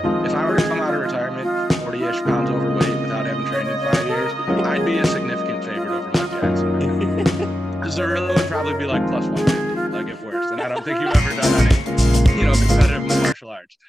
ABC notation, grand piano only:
X:1
M:4/4
L:1/16
Q:"Swing 16ths" 1/4=108
K:Bbm
V:1 name="Grand piano"
[E,F,A,CF]16 | [D,A,B,CF]16 | [G,A,B,DF]12- [G,A,B,DF]2 [G,,E,G,B,DF]2- | [G,,E,G,B,DF]16 |
[E,F,A,CF]8 z8 | z2 [D,A,B,CF] z2 [D,A,B,F]3 [D,A,B,CF]2 z [D,A,B,F]3 [D,A,B,CF] z |]